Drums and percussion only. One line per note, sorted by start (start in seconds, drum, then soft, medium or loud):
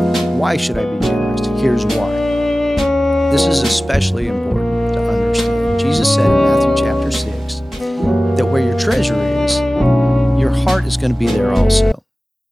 0.14 snare soft
0.14 hi-hat pedal soft
1.02 brush sweep soft
1.02 snare soft
1.89 snare soft
1.89 hi-hat pedal soft
2.77 brush sweep soft
2.77 snare soft
3.64 snare soft
3.64 hi-hat pedal soft
4.51 brush sweep soft
5.38 snare soft
5.38 hi-hat pedal soft
6.26 brush sweep soft
7.14 snare soft
7.14 hi-hat pedal soft
7.72 snare soft
8.02 brush sweep soft
8.91 snare soft
8.91 hi-hat pedal soft
9.50 snare soft
9.79 brush sweep soft
10.68 snare soft
10.68 hi-hat pedal soft
11.27 snare soft
11.56 brush sweep soft
11.56 snare soft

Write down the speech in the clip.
Why should I be generous? Here's why. This is especially important to understand. Jesus said in Matthew chapter 6 that where your treasure is, your heart is going to be there also.